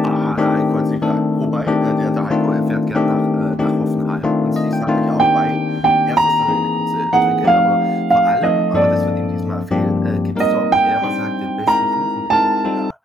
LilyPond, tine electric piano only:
\new Staff \with { instrumentName = "Tine electric piano" } { \time 4/4 \key c \dorian \tempo 4 = 93 << { r1 | r2. ees''16 g''8. | r1 | r1 |
r1 | } \\ { <ees a c' d' g'>8 <ees a c' d' g'>4 <ees a c' d' a'>4 <ees a c' d' g'>4 <ees a c' d' f'>8~ | <ees a c' d' f'>8 <ees a c' d' g'>4 <ees a c' d' g'>4 <ees a c' d' f'>4 <ees a c' d' f'>8 | <ees bes c' d' g'>4 <ees bes c' d' g'>4 <e bes c' dis' gis'>4 <e bes c' dis' gis'>8 <f a c' ees' g'>8~ | <f a c' ees' g'>4 <f a c' ees' a'>8 <g, f bes c' d' a'>4. <g, f bes c' d' g'>4 |
<g bes c' ees' bes'>4 <g c' d' ees' c''>4 <gis c' dis' e' bes'>4 <gis c' dis' e' bes'>8 <g c' ees' f' a'>8 | } >> }